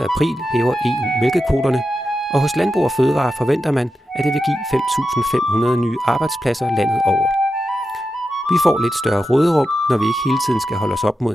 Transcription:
0.08 B5
0.39 A5
0.70 G#5
1.03 F#5
1.36 E5
1.70 G#5
2.04 G#5
2.73 A5
4.08 F#5
4.40 G5
4.56 A5
4.71 B5
5.02 C#6
5.33 D6
5.65 C6
5.96 B5
6.27 A5
6.59 G5
7.52 A5
7.68 B5
7.83 A5
8.14 B5
8.29 C#6
8.44 D6
8.75 E6
9.05 F#6
9.36 E6
9.67 D6
9.98 C#6
10.28 B5

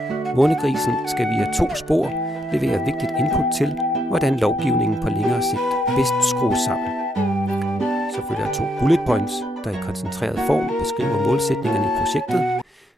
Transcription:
Already playing: D3 E5
0.09 A3 D4 F#4 A4 D5 F#5
0.25 F#5
0.40 A4 D5 F#5
0.58 D5 F#5 A5
0.73 A3 D4 F#4 A4 D5 F#5 A5
0.99 A5
1.05 A4 D5 F#5
1.22 D5 F#5
1.38 A3 D4 F#4 A4 D5 F#5
1.69 A4 D5 F#5
1.86 D5 F#5
2.02 E3 E4 G4 B4 E5 G5
2.34 E4 B4 E5 G5
2.50 E4 B4 G5
2.66 B3 E4 G4 B4 E5 G5
2.98 E4 B4 E5 G5
3.14 E4 B4 G5
3.30 B3 E4 G4 B4 E5 G5
3.62 E4 B4 E5 G5
3.78 E4 B4 G5
3.94 B3 E4 G4 B4 E5 G5
4.26 E4 B4 E5 G5
4.43 E4 B4 G5
4.58 E3 E4 G4 B4 E5 G5
4.91 E4 B4 E5 G5
5.06 E4 B4 G5
5.22 B3 E4 G4 B4 E5 G5
5.54 E4 B4 E5 G5 B5
5.71 E4 B4 G5
5.86 B2 E4 G4 B4 E5 G5 B5
6.19 E4 B4 E5 G5
6.36 E4 B4 G5
6.50 B3 E4 G4 B4 E5 G5 A5
6.83 E4 B4 E5 G5
6.98 E4 B4 G5
7.15 G2 G4 B4 D5 G5 B5
7.47 G4 B4 D5 G5 B5
7.63 B4 D5 B5
7.80 B3 D4 G4 B4 D5 G5 A5 B5
8.13 G4 B4 D5 G5 B5
8.29 G4 B4 D5 G5 B5
8.35 A4 A5
8.43 D3 G4 B4 D5 G5 B5
8.76 B4 D5 G5 B5
8.92 B4 D5 B5
9.08 B3 D4 G4 B4 D5 G5 B5
9.41 B4 D5 G5 B5
9.56 B4 D5 B5
9.73 F#2 E4 C#5 E5 F#5 A#5
10.05 E4 E5 F#5 A#5
10.20 E4 E5 A#5
10.36 A#3 E4 F#4 C#5 E5 F#5 A#5
10.68 E4 A#4 E5 F#5 A#5
10.84 E4 E5 A#5
11.00 C#3 E4 A#4 C#5 E5 F#5 A#5
11.32 E4 E5 F#5 A#5
11.48 E4 E5 A#5
11.64 A#3 E4 F#4 C#5 E5 F#5 A5
11.95 E4 E5 F#5 A#5
12.12 E4 E5 A#5
12.27 B2 F#4 B4 D#5 F#5

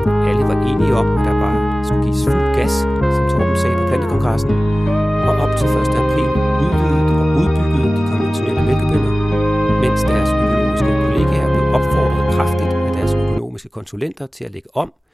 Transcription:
0.05 G#1 G#3 G#4
0.41 D#4 G4
0.78 G#1 G#3 A#4
1.16 C2 D#4 G#4
1.53 G#3
1.90 C2 D#4
2.27 C#2 C#3 G#4
2.63 G#3 A#4
3.01 C#2 F4 C5
3.37 F2 G#3 C#5
3.75 F4
4.11 G1 C#3
4.49 G#1 D#3 G#3 G5 C6 D#6
4.86 G#3 D#4 D#5
5.23 G#1 C4 G4
5.61 C2 G#3 D#4 C5
5.97 C4 G4
6.35 C#2 G#3 G4 C5
6.72 D#2 D#3 G4 A#4 D#5 A#5
7.09 A#3
7.46 D#2 D#4 G4
7.83 G2 A#3
8.20 D#4 G4
8.57 G1 D#3 G4
8.94 G#1 D#3 G#3 G5 C6
9.31 G#3 D#4 C5
9.69 G#1 G#3 C4
10.05 C2 G#3 D#4 D#5
10.43 G#3
10.79 C2 D#4 G4 C#5
11.17 C#2 C#3 F3 C5 F5 G#5
11.54 G#3
11.91 C#2 C4
12.28 F2 G#3 F4
12.65 C4
13.02 G1 F4 G#4

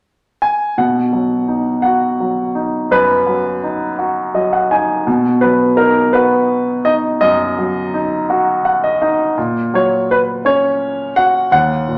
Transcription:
0.42 G#5
0.78 B2 F#5
1.13 F#3
1.48 D#4
1.82 F#4 F#5
2.20 F#3
2.55 D#4
2.91 F#2 B4
3.26 F#3
3.63 D#4
3.99 F#4
4.34 F#3 D#5
4.53 F#5
4.71 D#4 G#5
5.07 B2
5.41 F#3 B4
5.77 D#4 A#4
6.13 F#4 B4
6.85 D#4 D#5
7.21 F#2 D#5
7.58 F#3
7.94 D#4
8.30 F#4
8.65 F#5
8.84 D#5
9.02 D#4 D#5
9.38 A#2
9.74 F#3 C#5
10.11 B4
10.45 C#4 C#5
11.16 F#4 F#5
11.51 D#2 F#5
11.88 A#2

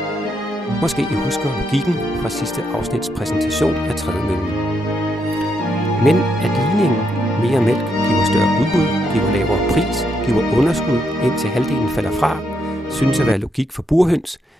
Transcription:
Already playing: G#1 D#3 G#3 D#4 G#4 C5 F5
0.25 G#3 C4 G#4 D#5
0.66 A#1 G3 A#3 G4 G5
1.09 D#3 G3 D#4 A#4
1.51 G3 A#3 G4
1.93 A#1 D3 A#3 F4
2.36 F3 D4 A#4
2.80 D3 A#3 F4
3.21 D#2 D#3 A#3 D#4 G4 D#5
3.62 D#3 A#3 D#4 G4
4.03 D#3 A#3 D#4 G4 D5
4.43 G#1 D#3 C4 D#4 G#4 D#5
4.83 D#3 C4 D#4 G#4
5.21 D#3 C4 D#4 G#4 A#5
5.60 G#1 F3 A#3 D4 F4 A#4 G#5
5.98 F3 A#3 D4 A#4
6.38 F3 A#3 D4 G#4 A#4
6.76 G#1 F3 A#3 D4 F4 A#4
7.14 F3 A#3 C4 D4 A#4
7.52 F3 A#3 D4 A#4
7.90 G1 G3 A#3 D#4 A#4 A#5
8.28 G3 A#3 D#4 A#4
8.66 G3 A#3 D#4 A#4 G5
9.04 A#1 G#3 B3 D4 F4 A#4 F5
9.45 G#3 B3 D4 A#4
9.86 G#3 B3 D4 A#4
10.28 D#2 G3 A#3 D#4 G4 A#4 D#5
10.70 G3 A#3 D#4 A#4
11.13 G3 A#3 D#4 A#4
11.57 D#2 A#3 D#4 A#4
12.01 G#3 D#4 A#4
12.45 G3 D#4 A#4
12.88 C2 D#3 C4 D#4 G4 D#5
13.28 D4

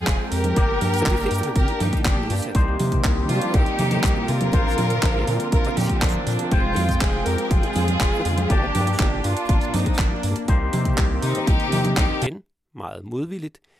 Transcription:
Already playing: F3 G#3 C4 F4 G#4 G5
0.07 F1, kick, clap, closed hi-hat
0.32 F2 G4 A#4, open hi-hat
0.44 closed hi-hat, high conga
0.56 G1 A#3 D4 G4 D5, kick, closed hi-hat
0.81 G2, open hi-hat, high conga
0.94 closed hi-hat
1.06 G1, kick, clap, closed hi-hat
1.31 G2, open hi-hat
1.43 closed hi-hat
1.56 G1 G4 A#4, kick, closed hi-hat
1.68 closed hi-hat
1.80 G2 D#4 G4, open hi-hat, high conga
1.93 kick, closed hi-hat
2.05 G1 D4 G4, kick, clap, closed hi-hat, high conga
2.30 G2, open hi-hat
2.42 closed hi-hat
2.54 C2 D#3 G3 A#3 C4 D#4 G4 C5, kick, closed hi-hat
2.79 C3, open hi-hat, high conga
2.92 kick, closed hi-hat
3.04 C2, kick, clap, closed hi-hat
3.29 C3 D4 F4, open hi-hat
3.42 closed hi-hat
3.54 C2 D#4 G4, kick, closed hi-hat
3.66 closed hi-hat
3.79 C3, open hi-hat, high conga
3.91 closed hi-hat, high conga
4.04 C2, kick, clap, closed hi-hat
4.28 C3 F4 A#4, open hi-hat
4.41 closed hi-hat, high conga
4.53 A#1 D3 F3 A#3 D4 F4 C5, kick, closed hi-hat
4.78 A#2, open hi-hat, high conga
4.90 closed hi-hat
5.03 A#1, kick, clap, closed hi-hat
5.27 A#2, open hi-hat
5.40 closed hi-hat
5.52 A#1 F4 A#4, kick, closed hi-hat
5.65 closed hi-hat
5.77 A#2 D#4 G4, open hi-hat, high conga
5.89 kick, closed hi-hat
6.02 A#1 A#3 D4, kick, clap, closed hi-hat, high conga
6.27 A#2, open hi-hat
6.39 closed hi-hat
6.51 F1 G#3 C4 F4 C5 G5, kick, closed hi-hat
6.76 F2, open hi-hat, high conga
6.89 kick, closed hi-hat
7.01 F1 F4 G#4, kick, clap, closed hi-hat
7.26 F2 G4 A#4, open hi-hat
7.38 closed hi-hat
7.51 F1 F4 G#4, kick, closed hi-hat
7.63 closed hi-hat
7.76 F2, open hi-hat, high conga
7.88 closed hi-hat, high conga
8.00 F1, kick, clap, closed hi-hat
8.25 F2, open hi-hat
8.38 closed hi-hat, high conga
8.49 G1 A#3 D4 G4 D5, kick, closed hi-hat
8.75 G2, open hi-hat, high conga
8.87 closed hi-hat
8.99 G1 D4 G4, kick, clap, closed hi-hat
9.24 G2 D4 F4, open hi-hat
9.37 closed hi-hat
9.49 G1, kick, closed hi-hat
9.61 closed hi-hat
9.74 G2 C4 D#4, open hi-hat, high conga
9.86 kick, closed hi-hat
9.99 G1 A#3 D4, kick, clap, closed hi-hat, high conga
10.23 G2, open hi-hat
10.36 closed hi-hat
10.48 C2 D#3 A#3 C4 D#4 G4 C5, kick, closed hi-hat
10.73 C3, open hi-hat, high conga
10.85 kick, closed hi-hat
10.98 C2, kick, clap, closed hi-hat
11.22 C3 C4 D#4, open hi-hat
11.35 closed hi-hat
11.47 C2 D#4 G4, kick, closed hi-hat
11.60 closed hi-hat
11.72 C3, open hi-hat, high conga
11.85 closed hi-hat, high conga
11.97 C2 D#4 G4, kick, clap, closed hi-hat
12.22 C3 D4 F4, open hi-hat

